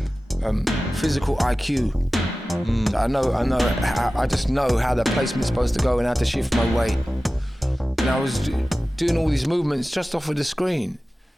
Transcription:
0.30 F1, closed hi-hat
0.49 F1
0.67 F1, snare, closed hi-hat
0.85 F1
1.03 F1, closed hi-hat
1.22 F1
1.40 F1, kick, closed hi-hat
1.76 F1, closed hi-hat
1.95 F1
2.13 F1, snare, closed hi-hat
2.50 F2, closed hi-hat
2.68 F1
2.86 A#1, kick, closed hi-hat
3.23 A#1, closed hi-hat
3.41 A#1
3.59 A#1, snare, closed hi-hat
3.78 A#1
3.96 A#1, kick, closed hi-hat
4.14 A#1
4.33 A#1, kick, closed hi-hat
4.69 A#1, kick, closed hi-hat
4.88 A#1
5.06 A#1, snare, closed hi-hat
5.42 A#1, closed hi-hat
5.61 A#1
5.79 C2, kick, closed hi-hat
6.15 C2, closed hi-hat
6.34 C2
6.52 C2, snare, closed hi-hat
6.70 C2
6.88 C2, closed hi-hat
7.07 C2
7.25 C2, kick, closed hi-hat
7.62 C2, closed hi-hat
7.80 C2
7.98 C2, snare, closed hi-hat
8.35 G1, closed hi-hat
8.53 C2
8.71 A#1, kick, closed hi-hat
9.08 A#1, closed hi-hat
9.26 A#1

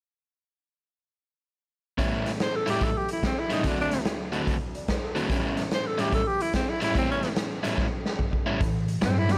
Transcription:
1.98 A2 E3 G3 B3 C#4 E4, kick, closed hi-hat
2.26 snare, closed hi-hat
2.40 C5, snare, closed hi-hat
2.56 A4
2.66 A2 G3 C#4 E4 G4, closed hi-hat
2.80 E3 F#3 A3 A4, kick, closed hi-hat
2.97 G4
3.08 E4, closed hi-hat
3.23 C4, kick, snare, closed hi-hat
3.39 E4
3.50 A2 G3 C#4 D#4 E4, closed hi-hat
3.62 D2 D3 F#3 A3 C4 F#4, kick, snare, closed hi-hat
3.67 D4 E4
3.81 D4
3.91 snare, closed hi-hat
4.05 snare, closed hi-hat
4.32 D3 A3 C4 F#4, closed hi-hat
4.47 kick, closed hi-hat
4.75 D5, closed hi-hat
4.88 C5, kick, snare, closed hi-hat
5.03 A4
5.15 D3 A3 C4 F#4, closed hi-hat
5.27 A2 E3 G3 B3 C#4 E4, kick, closed hi-hat
5.33 C#4
5.57 snare, closed hi-hat
5.71 C5, snare, closed hi-hat
5.87 A4
5.97 A2 E3 F#3 G3 A3 C#4 E4 G4, closed hi-hat
6.12 A4, kick, closed hi-hat
6.28 G4
6.40 E4, closed hi-hat
6.54 C4, kick, snare, closed hi-hat
6.69 E4
6.81 A2 G3 C#4 E4, snare, closed hi-hat
6.90 A2 E3
6.94 A2 G3 B3 C4 C#4 E4, kick, closed hi-hat
7.01 C#4
7.11 C#4
7.23 snare, closed hi-hat
7.36 snare, closed hi-hat
7.62 A2 F#3 G3 A3 C#4 E4, closed hi-hat
7.78 kick, snare
8.06 snare
8.19 kick, mid tom
8.33 kick
8.46 A2 G3 C#4 E4
8.60 A2 E3, kick, snare, closed hi-hat
8.88 closed hi-hat
9.01 G2 A2 F#3 C4, snare, closed hi-hat
9.18 E4
9.28 A2 F#3 G3 B3 C#4 F#4 G4, snare, closed hi-hat

